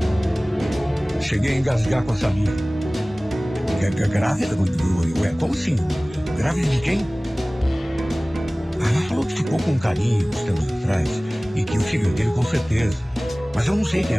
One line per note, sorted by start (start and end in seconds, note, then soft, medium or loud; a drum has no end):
0.00 0.35 G2 loud
0.00 0.26 F#4 loud
0.23 0.37 E4 medium
0.23 ride medium
0.36 0.72 G#2 medium
0.36 0.62 F#4 medium
0.36 kick soft
0.36 ride medium
0.60 0.72 F#3 medium
0.60 0.72 B3 medium
0.60 0.73 D#4 medium
0.60 0.68 G#4 medium
0.60 snare medium
0.60 ride soft
0.72 0.96 C#2 medium
0.72 0.86 G#4 medium
0.72 kick soft
0.72 snare medium
0.72 hi-hat pedal medium
0.72 ride medium
0.96 1.04 C#2 soft
0.96 ride soft
1.01 1.11 F#4 medium
1.09 1.46 D#2 medium
1.09 kick soft
1.09 ride medium
1.14 1.24 D#4 medium
1.34 ride soft
1.39 1.50 D#4 medium
1.47 1.83 F#1 medium
1.47 1.60 F#4 medium
1.47 kick soft
1.47 snare medium
1.47 hi-hat pedal medium
1.47 ride medium
1.71 2.87 D#4 medium
1.71 ride soft
1.84 2.20 G#1 medium
1.84 2.07 F#3 medium
1.84 2.07 B3 medium
1.84 2.07 D#4 medium
1.84 kick soft
1.84 ride medium
2.09 ride soft
2.21 2.57 B1 medium
2.21 kick soft
2.21 snare medium
2.21 hi-hat pedal medium
2.21 ride medium
2.46 2.93 F#3 medium
2.46 2.94 B3 medium
2.46 2.94 D#4 medium
2.46 ride soft
2.58 2.94 D#2 medium
2.58 kick soft
2.58 ride medium
2.81 3.18 F#4 medium
2.81 ride soft
2.94 3.31 G#2 medium
2.94 kick soft
2.94 snare medium
2.94 hi-hat pedal medium
2.94 ride medium
3.18 3.32 D#4 medium
3.18 ride soft
3.31 3.67 B2 medium
3.31 3.54 F#3 medium
3.31 3.54 B3 medium
3.31 3.54 D#4 medium
3.31 3.50 F#4 medium
3.31 kick soft
3.31 ride medium
3.51 3.57 F#4 medium
3.55 3.66 G#4 medium
3.55 ride soft
3.67 4.04 F#2 loud
3.67 4.25 F#3 medium
3.67 4.26 B3 medium
3.67 4.26 D#4 medium
3.67 3.78 G#4 medium
3.67 kick soft
3.67 snare medium
3.67 hi-hat pedal soft
3.67 ride medium
3.92 3.98 F#4 medium
3.92 ride soft
4.04 4.41 G#2 medium
4.04 4.40 D#4 medium
4.04 kick soft
4.04 ride medium
4.29 ride soft
4.42 4.78 F#2 medium
4.42 4.65 D#4 medium
4.42 kick soft
4.42 snare medium
4.42 hi-hat pedal medium
4.42 ride medium
4.66 5.73 B3 medium
4.66 ride soft
4.78 5.15 D#2 medium
4.78 5.01 F#3 medium
4.78 5.02 B3 medium
4.78 5.02 D#4 medium
4.78 kick soft
4.78 ride medium
5.03 ride soft
5.15 5.52 E2 medium
5.15 kick soft
5.15 snare medium
5.15 hi-hat pedal medium
5.15 ride medium
5.40 ride soft
5.53 5.89 F#2 medium
5.53 kick soft
5.53 ride medium
5.77 6.13 F#4 medium
5.77 ride soft
5.90 6.26 D#2 medium
5.90 kick soft
5.90 snare medium
5.90 hi-hat pedal medium
5.90 ride medium
6.14 6.28 D#4 medium
6.14 ride soft
6.26 6.63 C#2 medium
6.26 6.49 G#3 medium
6.26 6.50 B3 medium
6.26 6.50 E4 medium
6.26 6.38 F#4 medium
6.26 kick soft
6.26 ride medium
6.51 6.64 G#4 medium
6.51 ride soft
6.63 7.00 B1 medium
6.63 6.88 G#4 medium
6.63 kick soft
6.63 snare medium
6.63 hi-hat pedal medium
6.63 ride medium
6.87 7.01 F#4 medium
6.87 snare medium
6.87 ride soft
6.99 7.36 A#1 medium
6.99 7.35 E4 medium
6.99 kick soft
6.99 ride medium
7.24 snare soft
7.24 ride soft
7.37 7.73 B1 medium
7.37 7.63 F#4 medium
7.37 kick soft
7.37 snare medium
7.37 hi-hat pedal medium
7.37 ride medium
7.61 8.77 E4 medium
7.61 kick medium
7.61 crash medium
7.74 8.10 C#2 medium
7.98 8.10 G#3 medium
7.98 8.10 B3 medium
7.98 8.10 E4 medium
7.98 ride soft
8.10 8.47 D#2 medium
8.10 kick soft
8.10 snare medium
8.10 hi-hat pedal medium
8.10 ride medium
8.34 8.46 G#3 medium
8.34 8.47 B3 medium
8.34 8.47 E4 medium
8.34 ride soft
8.48 8.84 E2 medium
8.48 kick soft
8.48 ride medium
8.72 9.08 F#4 loud
8.72 ride soft
8.84 9.21 F#2 medium
8.84 kick soft
8.84 snare medium
8.84 hi-hat pedal soft
8.84 ride medium
9.09 9.22 E4 medium
9.09 ride soft
9.22 9.58 G#2 medium
9.22 9.48 F#4 loud
9.22 kick soft
9.22 ride medium
9.45 9.57 F#3 medium
9.45 9.58 B3 medium
9.45 9.58 D#4 medium
9.45 9.53 G#4 medium
9.45 ride soft
9.59 9.95 F#2 medium
9.59 9.73 G#4 medium
9.59 kick soft
9.59 snare medium
9.59 hi-hat pedal medium
9.59 ride medium
9.83 9.98 F#4 medium
9.83 ride soft
9.96 10.32 G#2 medium
9.96 10.32 G#4 medium
9.96 kick soft
9.96 ride medium
10.20 ride soft
10.32 10.56 A#2 medium
10.32 10.60 G#4 loud
10.32 kick soft
10.32 snare medium
10.32 hi-hat pedal medium
10.32 ride medium
10.56 10.65 A#2 soft
10.56 ride soft
10.62 11.67 F#4 medium
10.69 11.06 B2 medium
10.69 kick soft
10.69 ride medium
10.93 ride soft
11.05 11.42 A2 medium
11.05 kick soft
11.05 snare medium
11.05 hi-hat pedal medium
11.05 ride medium
11.30 snare soft
11.30 ride soft
11.42 11.56 G#2 medium
11.42 kick soft
11.42 ride medium
11.57 11.69 F#2 medium
11.67 11.81 D#2 medium
11.67 11.79 F#3 medium
11.67 11.80 B3 medium
11.67 11.80 D#4 medium
11.67 ride soft
11.71 12.08 G#4 loud
11.80 12.16 F#2 medium
11.80 kick soft
11.80 snare medium
11.80 hi-hat pedal medium
11.80 ride medium
12.04 12.16 E3 medium
12.04 12.16 G#3 medium
12.04 12.17 B3 medium
12.04 12.17 D#4 medium
12.04 12.18 F#4 medium
12.04 ride soft
12.17 12.54 E2 medium
12.17 12.41 G#4 loud
12.17 kick soft
12.17 ride medium
12.42 12.55 B4 medium
12.42 snare soft
12.42 ride soft
12.54 12.90 D#2 medium
12.54 12.67 B4 medium
12.54 kick soft
12.54 snare medium
12.54 hi-hat pedal medium
12.54 ride medium
12.78 12.90 E3 medium
12.78 12.90 G#3 medium
12.78 12.90 B3 medium
12.78 12.90 D#4 medium
12.78 ride soft
12.92 13.27 B1 medium
12.92 kick soft
12.92 ride medium
13.16 snare medium
13.16 ride medium
13.21 13.57 B4 loud
13.29 13.65 C#2 medium
13.29 hi-hat pedal medium
13.54 13.67 G#4 medium
13.54 ride soft
13.65 14.01 D#2 medium
13.65 13.91 A#4 loud
13.65 kick soft
13.65 ride medium
13.90 14.03 C#5 medium
13.90 ride soft
14.02 14.17 E2 medium
14.02 14.17 C#5 medium
14.02 kick soft
14.02 snare medium
14.02 hi-hat pedal soft
14.02 ride medium